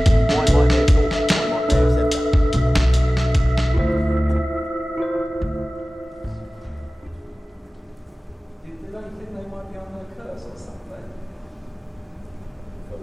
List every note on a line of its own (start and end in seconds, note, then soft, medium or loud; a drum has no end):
0.00 0.42 B3 medium
0.00 0.43 C4 medium
0.00 0.44 A4 medium
0.00 10.36 E5 medium
0.06 0.25 A1 medium
0.06 kick medium
0.06 closed hi-hat medium
0.29 snare soft
0.46 0.67 B1 medium
0.46 1.65 D4 medium
0.46 1.66 A4 medium
0.46 closed hi-hat medium
0.50 1.67 B4 medium
0.70 snare soft
0.88 kick medium
0.88 closed hi-hat medium
1.11 snare soft
1.29 snare loud
1.29 closed hi-hat medium
1.69 1.90 B1 medium
1.69 3.70 D4 medium
1.69 3.72 A4 medium
1.69 closed hi-hat medium
1.73 3.73 B4 medium
2.11 closed hi-hat medium
2.33 kick medium
2.53 2.73 B1 medium
2.53 closed hi-hat medium
2.75 3.73 B1 medium
2.75 snare loud
2.94 closed hi-hat medium
3.17 snare soft
3.35 kick medium
3.35 closed hi-hat medium
3.58 snare soft
3.74 4.35 D2 medium
3.74 4.94 E4 medium
3.74 4.95 F4 medium
3.79 4.96 C5 medium
4.97 6.99 E4 medium
4.97 7.00 F4 medium
5.02 7.01 C5 medium
5.42 5.60 D2 medium
6.24 6.42 A1 medium
6.65 6.83 D2 medium
7.03 7.25 E2 medium
7.03 8.23 D4 medium
7.03 8.24 F4 medium
7.07 8.25 G#4 medium
8.26 8.48 E2 medium
8.26 9.27 D4 medium
8.26 9.28 F4 medium
8.31 9.29 G#4 medium
9.11 9.30 E2 medium
9.31 10.30 E2 medium
9.31 9.67 D4 medium
9.31 9.68 F4 medium
9.31 9.69 B4 medium
9.72 10.28 D4 medium
9.72 10.29 F4 medium
9.72 10.30 B4 medium